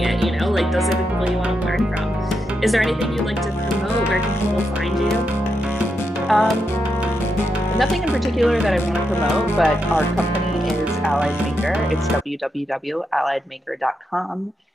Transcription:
Already playing: A#1 C3 F3
0.05 A#2 A#3, high bongo, high conga, high timbale
0.22 D#2, high bongo, low bongo, high conga, high timbale, low timbale
0.40 F#3 F#4, high bongo, high conga
0.57 D#3 F#3 D#4, high bongo, high conga, high timbale
0.75 D#3 F#3, high bongo, high conga
0.91 F#3 F#4, high bongo, high conga, high timbale, low timbale
1.09 A#1 F3 G#3 A#3 A#4, high conga
1.27 D#3 F#3, high bongo, high conga, high timbale
1.44 D#3 F#3 F#4, high bongo, high conga, high timbale
1.61 G#1 C#3 F3, high bongo, low bongo, high conga, low timbale
1.79 C3 D#3 G#3 G#4, high bongo, high conga
1.96 high bongo, high conga, high timbale
2.14 F#3 F#4, high bongo, high conga
2.31 high bongo, high conga, high timbale, low timbale
2.48 C2 G#3 G#4, high conga, high timbale
2.66 low bongo, high conga
2.84 D#3 D#4, low bongo, high conga, high timbale
3.01 C#2, low bongo, high conga, high timbale, low timbale
3.18 G#3 G#4, low bongo, high conga
3.36 C#3 F3 F4, high bongo, high conga, high timbale, long guiro
3.53 C#3 F3, high bongo, high conga
3.71 G#3 G#4, high bongo, high conga, high timbale, low timbale, short guiro
3.88 G#1 F#3 A#3 C4 C5, high conga, short guiro
4.06 high bongo, high conga, high timbale, long guiro
4.23 G#3 G#4, high bongo, high conga, high timbale
4.40 C#2 F3 G#3, high bongo, low bongo, high conga, low timbale, short guiro
4.58 C#3 F3 G#3 G#4, high bongo, high conga, short guiro
4.76 high bongo, high conga, high timbale, long guiro
4.93 F3 F4, high bongo, high conga
5.11 high bongo, high conga, high timbale, low timbale, short guiro
5.28 C#2 G#3 G#4, high conga, high timbale, short guiro
5.46 high bongo, high conga, long guiro
5.63 C#3 C#4, high bongo, high conga, high timbale
5.80 F#2, high bongo, low bongo, high conga, high timbale, low timbale, short guiro
5.98 F3 F4, high bongo, high conga, short guiro
6.15 C#3 F3 C#4, high bongo, high conga, high timbale, long guiro
6.33 C#3 F3, high bongo, high conga
6.50 F3 F4, high bongo, high conga, high timbale, low timbale, short guiro
6.67 C#2 F#3 A#3 F#4, high conga, short guiro
6.85 high bongo, high conga, high timbale, long guiro
7.03 F3 F4, high bongo, high conga, high timbale
7.19 G#1 C#3 F#3, high bongo, low bongo, high conga, low timbale, short guiro
7.37 D#3 F#3 G#3 G#4, high bongo, high conga, short guiro
7.55 high bongo, high conga, high timbale, long guiro
7.73 F#3 F#4, high bongo, high conga
7.90 high bongo, high conga, high timbale, low timbale, short guiro
8.07 D#2 G#3 G#4, high conga, high timbale, short guiro
8.25 high bongo, high conga, long guiro
8.42 D#3 D#4, high bongo, high conga, high timbale
8.59 C#2, high bongo, low bongo, high conga, high timbale, low timbale, short guiro
8.77 F3 F4, high bongo, high conga, short guiro
8.95 C#3 F3 C#4, high bongo, high conga, high timbale, long guiro
9.13 F#3 A#3, high bongo, high conga
9.30 F3 F4, high bongo, high conga, high timbale, low timbale, short guiro
9.47 G#1 F3 G#3 G#4, high conga, short guiro
9.65 F3 G#3, high bongo, high conga, high timbale, long guiro
9.82 F3 G#3 F4, high bongo, high conga, high timbale
9.99 A#1 C#3 F3, high bongo, low bongo, high conga, low timbale, short guiro
10.17 D3 F3 G#3 G#4, high bongo, high conga, short guiro
10.35 high bongo, high conga, high timbale, long guiro
10.52 A#2 D3 F3 F4, high bongo, high conga
10.70 high bongo, high conga, high timbale, low timbale, short guiro
10.87 F2 G#3 G#4, high conga, high timbale, short guiro
11.05 high bongo, high conga, long guiro
11.22 D3 D4, high bongo, high conga, high timbale
11.39 D#2, high bongo, low bongo, high conga, high timbale, low timbale, short guiro
11.57 G3 G4, high bongo, high conga, short guiro
11.75 D3 D#3 F3 D#4, high bongo, high conga, high timbale, long guiro
11.92 D3 F3, high bongo, high conga
12.10 G3 G4, high bongo, high conga, high timbale, low timbale, short guiro

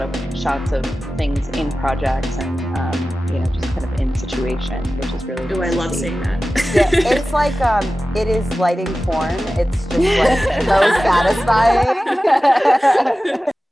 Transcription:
Already playing: F#1 F3 C4 F4
0.14 snare, closed hi-hat
0.23 snare
0.31 closed hi-hat
0.49 closed hi-hat
0.66 F1, kick, closed hi-hat
0.84 snare, closed hi-hat
0.92 kick
1.01 open hi-hat
1.19 F1, kick, closed hi-hat
1.36 kick, snare, closed hi-hat
1.53 F1, snare, closed hi-hat
1.71 closed hi-hat
1.88 closed hi-hat
2.06 kick, snare, closed hi-hat
2.23 snare, closed hi-hat
2.41 F2, open hi-hat
2.58 closed hi-hat
2.76 F2, snare, closed hi-hat
2.93 snare, closed hi-hat
3.02 snare
3.10 closed hi-hat
3.28 closed hi-hat
3.37 E2
3.45 kick, closed hi-hat
3.63 C2, snare, closed hi-hat
3.72 kick
3.80 open hi-hat
3.98 F1 A#4, kick, closed hi-hat
4.15 kick, snare, closed hi-hat
4.33 F1, snare, closed hi-hat
4.50 closed hi-hat
4.67 closed hi-hat
4.85 kick, snare, closed hi-hat
5.02 snare, closed hi-hat
5.20 open hi-hat
5.37 F#1, closed hi-hat
5.55 snare, closed hi-hat
5.72 snare, closed hi-hat
5.81 snare
5.90 closed hi-hat
6.07 closed hi-hat
6.24 F1, kick, closed hi-hat
6.42 snare, closed hi-hat
6.51 kick
6.59 open hi-hat
6.77 F1, kick, closed hi-hat
6.94 kick, snare, closed hi-hat
7.12 F1, snare, closed hi-hat
7.29 closed hi-hat
7.47 closed hi-hat
7.64 kick, snare, closed hi-hat
7.81 snare, closed hi-hat
7.99 F1, open hi-hat
8.16 closed hi-hat
8.34 snare, closed hi-hat
8.51 snare, closed hi-hat
8.60 snare
8.69 closed hi-hat
8.86 F1, snare, closed hi-hat, swell
8.95 snare
9.04 kick, closed hi-hat
9.12 snare
9.21 snare, closed hi-hat
9.30 kick, snare
9.38 F1, snare, open hi-hat
9.47 snare
9.56 F1 A#3 F4, kick, closed hi-hat
9.73 kick, snare, closed hi-hat
9.91 F1, snare, closed hi-hat
10.08 closed hi-hat
10.26 closed hi-hat
10.43 kick, snare, closed hi-hat
10.60 snare, closed hi-hat
10.78 open hi-hat
10.95 F#1, closed hi-hat
11.13 snare, closed hi-hat
11.30 snare, closed hi-hat
11.39 snare
11.48 closed hi-hat
11.65 closed hi-hat

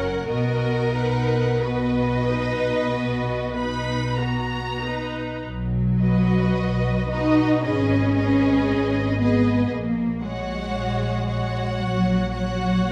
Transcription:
Already playing: F#1 F#2 C#4 A#4 F#5
0.26 B1 B2 B3 F#4 A#4 D#5
0.95 D#4 B4 F#5
1.60 B3 F#4 B4 D#5
2.28 D#4 B4
2.93 B3 F#4
3.56 D#4 B4 B5
4.17 B3 F#4 A#5
4.83 D#4 B4
5.44 B1 F#3
6.00 F#4 B4 D#5
6.57 B1
7.11 D#4 F#4 B4 D#5
7.63 G#1 C#4 G#4 B4 D#5
8.16 G#4 B4 D#5
8.70 G#1
9.19 B3 G#4 B4 D#5
9.71 A#1 A#3
10.22 G#3 F#4 C#5 F#5
10.75 A#1
11.27 F#4 C#5 F#5
11.80 A#1 F#3
12.33 F#4 C#5 F#5
12.85 A#1 A#3

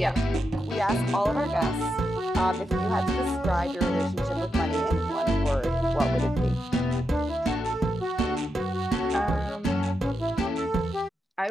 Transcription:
0.16 G1 B3 E4 G4, high conga, high timbale, short guiro
0.34 high timbale, short guiro
0.52 G1, high timbale, long guiro
0.71 B3 E4 G4
0.89 B1 B3 E4 G4, high conga, low timbale, short guiro
1.07 low timbale, short guiro
1.25 D2 D4, cowbell, high conga, long guiro
1.44 E4
1.61 A1 D4 F#4 A4, cowbell, high conga, short guiro
1.80 A4, short guiro
1.98 A1, cowbell, high conga, low conga, long guiro
2.16 F#4
2.35 E2 D4 F#4 A4, cowbell, high conga, low timbale, short guiro
2.53 short guiro
2.71 F#2 F#4, cowbell, high conga, low conga, long guiro
2.89 F#4
3.08 C#2 C#4 F#4 A4, cowbell, high conga, short guiro
3.26 C#4, short guiro
3.44 C#2, cowbell, high conga, low conga, long guiro
3.63 C#4
3.81 F#2 C#4 F#4 A4, cowbell, high conga, low conga, low timbale, short guiro
4.00 short guiro
4.18 A1 C#4, cowbell, high conga, long guiro
4.36 E4
4.54 E2 C#4 E4 G4 A4, cowbell, high conga, short guiro
4.72 A4, short guiro
4.90 E2, cowbell, high conga, low conga, long guiro
5.09 E4
5.26 F#1 C#4 E4 A4, cowbell, high conga, short guiro
5.46 short guiro
5.64 E1 E4, cowbell, high conga, long guiro
5.82 E4
6.00 B1 B3 E4 G4, cowbell, high conga, short guiro
6.18 D4, short guiro
6.36 B1 B3, cowbell, high conga, low conga, long guiro
6.55 B3
6.72 E1 B3 E4 G4, cowbell, high conga, low conga, low timbale, short guiro
6.91 short guiro
7.09 D2 D4, cowbell, high conga, long guiro
7.29 E4
7.46 A1 D4 F#4 A4, cowbell, high conga, short guiro
7.65 A4, short guiro
7.82 A1, cowbell, high conga, low conga, long guiro
8.01 F#4
8.18 D2 D4 F#4 A4, cowbell, high conga, low timbale, short guiro
8.37 short guiro
8.55 F#2 F#4, cowbell, high conga, long guiro
8.74 F#4
8.91 C#2 C#4 F#4 A4, cowbell, high conga, short guiro
9.10 short guiro
9.28 C#2 C#4, cowbell, high conga, low conga, long guiro
9.48 C#4
9.64 F#2 C#4 F#4 A4, cowbell, high conga, low conga, short guiro
9.83 short guiro
10.01 A1 C#4, cowbell, high conga, long guiro
10.21 E4
10.38 E2 C#4 E4 G4 A4, cowbell, high conga, short guiro
10.56 A4, short guiro
10.74 E2, cowbell, high conga, low conga, long guiro
10.94 G4

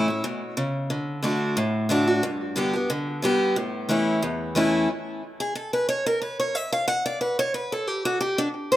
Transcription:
Already playing: A2
0.08 C#4 E4
0.24 B2
0.57 C#3
0.90 D3
1.23 D3 A3 D4 F#4
1.57 A2
1.89 D3 A3 D4 F#4
2.07 D4 F#4
2.23 G2
2.56 D3 G3 B3 G4
2.73 B3 G4
2.90 D3
3.22 D3 G3 B3 G4
3.56 A2
3.89 E3 A3 C#4 E4
4.22 E2
4.55 E3 A3 C#4 E4
5.40 G#4
5.55 A4
5.73 B4
5.89 C#5
6.06 A#4
6.22 B4
6.40 C#5
6.55 E5
6.72 F5
6.88 F#5
7.06 D5
7.21 B4
7.39 C#5
7.54 B4
7.72 A4
7.87 G4
8.05 F#4
8.21 G4
8.38 D4
8.72 C5

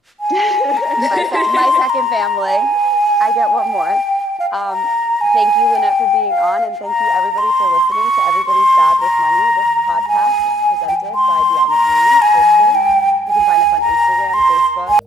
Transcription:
0.20 G#5
0.77 A#5
1.33 C6
1.90 A#5
2.46 G#5
3.58 G5
4.40 F5
4.68 A#5
5.21 G#5
5.75 G5
6.29 F5
6.84 A#5
7.38 C6
7.92 C#6
8.46 C6
9.00 A#5
10.08 G#5
10.88 G5
11.15 C6
11.68 A#5
12.22 G#5
12.75 G5
13.28 G#5
13.81 A#5
14.34 C6
14.88 G#5

